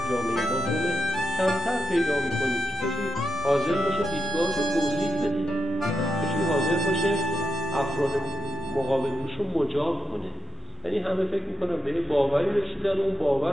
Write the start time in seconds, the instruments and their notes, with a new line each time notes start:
Already playing: steel-string acoustic guitar A2 C4, harmonica D5
0.36 steel-string acoustic guitar G3, harmonica A4 C5 E5
0.66 steel-string acoustic guitar A2 C4, harmonica G5
1.15 steel-string acoustic guitar G4, harmonica A5
1.47 steel-string acoustic guitar A2, harmonica D5 F5 A5
1.97 harmonica G5
2.30 steel-string acoustic guitar A2, harmonica G5
2.82 steel-string acoustic guitar C4, harmonica C5
3.15 steel-string acoustic guitar A2, harmonica D5
3.69 steel-string acoustic guitar G3
3.74 harmonica E5
4.01 steel-string acoustic guitar E2, harmonica G#5
4.56 steel-string acoustic guitar D4
4.91 steel-string acoustic guitar E2
5.47 steel-string acoustic guitar G3
5.81 steel-string acoustic guitar A2, harmonica D5 F5 A5
5.88 steel-string acoustic guitar E3
5.93 steel-string acoustic guitar G3
5.98 steel-string acoustic guitar C4
6.03 steel-string acoustic guitar G4
7.33 steel-string acoustic guitar G4
7.40 steel-string acoustic guitar E5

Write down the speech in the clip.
جامعه ما گمه کمتر پیدا می‌کنید که کسی حاضر باشه دیدگاهش رو توضیح بده. کسی حاضر باشه افراد مقابل رو مجاب کنه. یعنی همه فکر می‌کنم به باوری رسیدن اون باور